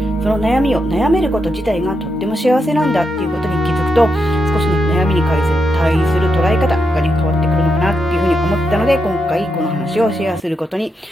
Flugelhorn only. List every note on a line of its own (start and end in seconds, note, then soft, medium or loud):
2.82 3.20 A#4 medium
3.18 3.28 G#4 medium
3.26 4.17 F#4 loud
4.16 5.05 G#4 loud
5.05 5.97 A#4 medium
5.96 6.66 F#4 medium
6.65 7.04 F4 medium
7.33 7.80 D#4 medium
7.78 8.69 F4 medium
8.68 9.33 F#4 medium